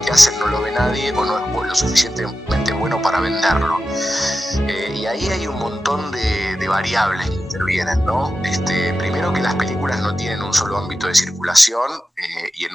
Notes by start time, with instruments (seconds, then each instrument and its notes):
Already playing: french horn section G#4, cello section G#4, violin section D5 F#5, flute G#5
0.10 tuba B1, double bass section B1, viola section F#4, taiko mid
0.44 tuba B1, double bass section B1, viola section D4
0.78 tuba B1, double bass section B1, viola section A3, taiko
1.12 double bass section B1, tuba B1, trombone section B2 A3, french horn section F#4, viola section F#4, cello section F#4, trumpet D5, flute F#5
1.46 tuba B1, double bass section B1, viola section D4
1.81 tuba B1, double bass section B1, viola section A4, taiko
2.14 tuba B1, double bass section B1, viola section F#4
2.48 tuba C#2, double bass section C#2, trombone section C#3 G#3, timpani C#3, french horn section E4, cello section E4, viola section G#4, violin section C#5 E5, trumpet C#5, flute E5, taiko
2.83 double bass section C#2, tuba C#2, viola section E4, taiko mid
3.17 tuba C#2, double bass section C#2, viola section C#4
3.50 tuba C#2, double bass section C#2, viola section G#4, taiko
3.82 tuba C#2, double bass section C#2, trombone section C#3 G#3, french horn section C#4, viola section E4, trumpet C#5, flute C#5
3.87 cello section C#4
4.19 tuba C#2, double bass section C#2, viola section C#4
4.53 double bass section C#2, tuba C#2, french horn section G#3, cello section G#3, flute G#4, viola section G#4, taiko
4.87 tuba C#2, double bass section C#2, viola section E4
5.20 tuba F#1, double bass section F#2, trombone section C#3 F#3, french horn section G#3, cello section G#3, viola section F#4, flute G#4, violin section C#5, trumpet C#5, taiko
5.29 timpani F#2
5.36 timpani F#2
5.44 timpani F#2
5.52 tuba F#1, timpani F#2, double bass section F#2, taiko mid
5.56 viola section F#4
5.66 timpani F#2
5.73 timpani F#2
5.80 timpani F#2
5.89 tuba F#1, timpani F#2, double bass section F#2, cello section F#3, french horn section F#3, viola section C#4, flute F#4, violin section F#5
5.96 timpani F#2
6.03 timpani F#2
6.11 timpani F#2
6.18 timpani F#2
6.23 tuba F#1, double bass section F#2, timpani F#2, viola section A4, taiko
6.33 timpani F#2
6.40 timpani F#2
6.47 timpani F#2
6.55 tuba F#1, timpani F#2, double bass section F#2, trombone section C#3 A3, viola section F#4, violin section C#5, trumpet C#5
6.63 timpani F#2
6.70 timpani F#2
6.78 timpani F#2
6.86 timpani F#2
6.90 tuba F#1, double bass section F#2, timpani F#2, viola section C#4
7.00 timpani F#2
7.07 timpani F#2
7.15 timpani F#2
7.23 tuba F#1, timpani F#2, double bass section F#2, viola section A4, violin section C#5, taiko
7.30 timpani F#2
7.37 timpani F#2
7.44 timpani F#2
7.52 timpani F#2
7.57 tuba F#1, double bass section F#2, timpani F#2, viola section F#4
7.67 timpani F#2
7.76 timpani F#2
7.83 timpani F#2
7.91 tuba F#1, timpani F#2, double bass section F#2, trombone section C#3 A3, french horn section F#3, cello section F#3, viola section A4, violin section C#5 F#5, trumpet C#5, flute F#5, taiko
8.00 timpani F#2
8.07 timpani F#2
8.14 timpani F#2
8.21 timpani F#2
8.28 timpani F#2
8.36 timpani F#2
8.42 timpani F#2
8.50 timpani F#2
8.57 timpani F#2
8.64 timpani F#2
8.71 timpani F#2
8.78 timpani F#2
8.85 timpani F#2
8.92 timpani F#2
8.99 timpani F#2
9.05 timpani F#2
9.13 timpani F#2
9.20 timpani F#2
9.27 timpani F#2
9.34 timpani F#2
9.42 timpani F#2
9.48 timpani F#2
9.55 timpani F#2
9.62 timpani F#2
9.68 timpani F#2
9.76 timpani F#2
9.83 timpani F#2
9.91 timpani F#2
9.98 timpani F#2
10.06 timpani F#2
10.13 timpani F#2
10.20 timpani F#2
10.27 timpani F#2
10.34 timpani F#2
10.42 timpani F#2
10.49 timpani F#2
10.56 timpani F#2
10.63 timpani F#2
10.70 timpani F#2
10.76 timpani F#2
10.83 timpani F#2
10.90 timpani F#2
10.97 timpani F#2